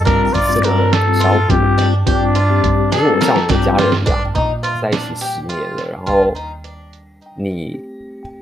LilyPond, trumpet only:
\new Staff \with { instrumentName = "Trumpet" } { \time 7/8 \key g \minor \tempo 4 = 105 bes'8 d''8 bes'8 a'4 g'8. r16 | d'4. a'4 g'8. r16 | r2. r8 | r2. r8 | }